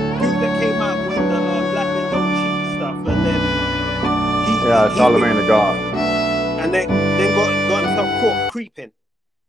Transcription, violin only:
Already playing: A4
0.21 C#5
1.10 D5
1.18 C#5
2.14 D5
3.08 B4
4.05 D5
4.98 D5
5.95 E5
6.90 D5
7.84 F#5

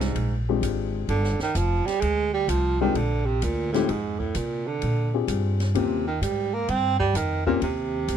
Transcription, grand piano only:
Already playing: G#3 C4 D4 F4 G4
0.49 G#3 C4 D4 F4 G4
2.81 G#3 C4 D4 F4 G4
3.75 G#3 C4 D#4 F4 G4
5.14 C4 D4 F4 G4 G#4
5.75 A#3 C4 C#4 F4 G4
7.47 A#3 C4 C#4 F4 G4

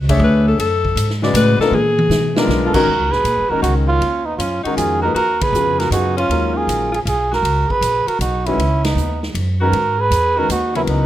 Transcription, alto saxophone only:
0.24 B4
0.48 A4
0.60 A4
1.37 B4
1.61 A4
1.75 G#4
2.65 F4
2.73 F#4
3.11 G#4
3.48 F#4
3.62 D#4
3.88 C#4
4.25 B3
4.37 B3 C#4
4.63 D#4
4.77 F4
5.02 F#4
5.15 F#4
5.42 G#4
5.79 F#4
5.92 D#4
6.17 C#4
6.55 F4
6.92 F4
7.06 F4
7.31 F#4
7.68 G#4
8.07 F#4
8.21 D#4
8.46 C#4
8.85 B3
9.61 F#4
9.98 G#4
10.36 F#4
10.50 D#4
10.75 C#4
10.89 B3

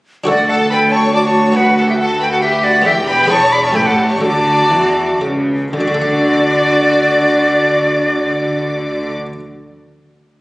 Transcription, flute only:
0.27 D5
0.49 F#5
0.71 G5
0.92 A5
1.14 A5
1.24 A5
1.56 F#5
1.78 F#5
1.89 E5
1.99 F#5
2.21 G5
2.32 F#5
2.42 E5
2.64 D5
2.86 E5
3.08 G5
3.30 A5
3.52 B5
3.64 A5
3.76 G5
3.87 F#5
4.10 A5
4.22 A5
5.74 D5

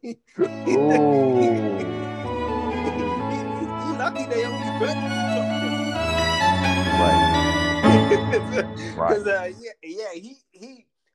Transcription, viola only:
0.42 C#4
1.35 C#4
1.79 D4
2.25 B3
3.20 C#4
3.67 E4
3.92 C#4
4.17 C#4
5.51 D4
5.96 E4
6.42 C#4
7.34 D4
7.83 C#4

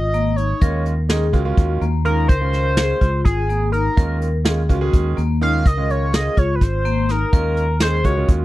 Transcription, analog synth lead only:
Already playing: D#5
0.36 C#5
2.05 A#4
2.28 C5
3.24 G#4
3.72 A#4
5.42 F5
5.67 D#5
5.90 C#5
6.15 D#5
6.38 C#5
6.55 B4
6.63 C5
7.11 A#4
7.82 C5
8.05 C#5

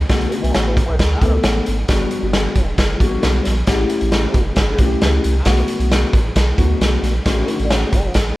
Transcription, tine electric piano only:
0.09 A3 B3 D4 F#4
1.22 A3 B3 D4 A4
1.89 G3 B3 D4 F#4
3.01 G3 A#3 D4 F#4
3.06 B3
3.67 A3 C#4 E4 G4
4.80 A3 C#4 E4 F#4
4.85 G4
5.46 A3 B3 D4 F#4
6.58 A3 B3 D4 F#4
7.26 A3 C#4 D4 F#4

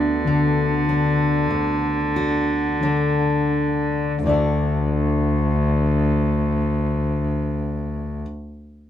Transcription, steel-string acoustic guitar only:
Already playing: D2 D3 B3 D4 F#4
0.27 D3
0.89 D4
1.51 D2
2.16 F#4
2.83 D3 D4
4.25 D2 D3 A3
4.34 F#4

